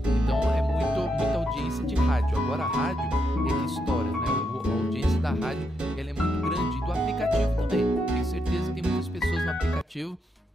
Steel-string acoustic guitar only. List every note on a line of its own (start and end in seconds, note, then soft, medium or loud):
0.04 0.27 C#3 medium
0.04 0.27 E3 medium
0.04 0.27 A3 medium
0.04 0.27 C#4 medium
0.04 0.27 G#4 medium
0.42 0.54 C#3 medium
0.42 0.54 E3 medium
0.42 0.55 A3 medium
0.42 0.55 C#4 medium
0.42 0.55 G#4 medium
0.80 1.03 C#3 medium
0.80 1.03 E3 medium
0.80 1.03 A3 medium
0.80 1.03 C#4 medium
0.80 1.04 G#4 medium
1.18 1.31 C#3 medium
1.18 1.31 E3 medium
1.18 1.31 A3 medium
1.18 1.32 C#4 medium
1.18 1.32 G#4 medium
1.57 1.80 B2 medium
1.57 1.80 C#3 medium
1.57 1.80 F#3 medium
1.57 1.80 B3 medium
1.57 1.80 D#4 medium
1.57 1.80 B4 medium
1.95 2.08 B2 medium
1.95 2.08 C#3 medium
1.95 2.08 F#3 medium
1.95 2.08 B3 medium
1.95 2.08 D#4 medium
1.95 2.08 B4 medium
2.34 2.57 B2 medium
2.34 2.57 C#3 medium
2.34 2.57 F#3 medium
2.34 2.57 B3 medium
2.34 2.57 D#4 medium
2.34 2.57 B4 medium
2.73 2.85 B2 medium
2.73 2.85 C#3 medium
2.73 2.85 F#3 medium
2.73 2.85 B3 medium
2.73 2.85 D#4 medium
2.73 2.85 B4 medium
3.11 3.33 C#3 medium
3.11 3.33 E3 medium
3.11 3.33 B3 medium
3.11 3.33 C#4 medium
3.11 3.34 G#4 medium
3.49 3.61 C#3 medium
3.49 3.61 E3 medium
3.49 3.61 B3 medium
3.49 3.61 C#4 medium
3.49 3.61 G#4 medium
3.87 4.10 C#3 medium
3.87 4.10 E3 medium
3.87 4.10 B3 medium
3.87 4.10 C#4 medium
3.87 4.10 G#4 medium
4.26 4.38 C#3 medium
4.26 4.38 E3 medium
4.26 4.38 B3 medium
4.26 4.38 C#4 medium
4.26 4.38 G#4 medium
4.64 4.86 C#3 medium
4.64 4.86 E3 medium
4.64 4.87 A3 medium
4.64 4.87 C#4 medium
4.64 4.87 F#4 medium
5.02 5.14 C#3 medium
5.02 5.14 E3 medium
5.02 5.14 A3 medium
5.02 5.14 C#4 medium
5.02 5.14 F#4 medium
5.41 5.63 C#3 medium
5.41 5.63 E3 medium
5.41 5.63 A3 medium
5.41 5.64 C#4 medium
5.41 5.64 F#4 medium
5.79 5.91 C#3 medium
5.79 5.91 E3 medium
5.79 5.91 A3 medium
5.79 5.91 C#4 medium
5.79 5.91 F#4 medium
6.16 6.39 E3 medium
6.16 6.39 B3 medium
6.16 6.39 D#4 medium
6.16 6.39 G#4 medium
6.55 6.67 E3 medium
6.55 6.67 B3 medium
6.55 6.67 D#4 medium
6.55 6.68 G#4 medium
6.94 7.16 E3 medium
6.94 7.16 B3 medium
6.94 7.16 D#4 medium
6.94 7.16 G#4 medium
7.31 7.43 E3 medium
7.31 7.44 B3 medium
7.31 7.44 D#4 medium
7.31 7.44 G#4 medium
7.69 7.92 B2 medium
7.69 7.92 F#3 medium
7.69 7.92 B3 medium
7.69 7.92 D#4 medium
7.69 7.92 F#4 medium
8.08 8.20 B2 medium
8.08 8.20 F#3 medium
8.08 8.20 B3 medium
8.08 8.20 D#4 medium
8.08 8.20 F#4 medium
8.45 8.68 B2 medium
8.45 8.68 F#3 medium
8.45 8.68 B3 medium
8.45 8.68 D#4 medium
8.45 8.68 F#4 medium
8.83 8.96 B2 medium
8.83 8.96 F#3 medium
8.83 8.96 B3 medium
8.83 8.96 D#4 medium
8.83 8.96 F#4 medium
9.22 9.44 E3 medium
9.22 9.45 B3 medium
9.22 9.44 D#4 medium
9.22 9.45 G#4 medium
9.61 9.72 E3 medium
9.61 9.72 B3 medium
9.61 9.73 D#4 medium
9.61 9.73 G#4 medium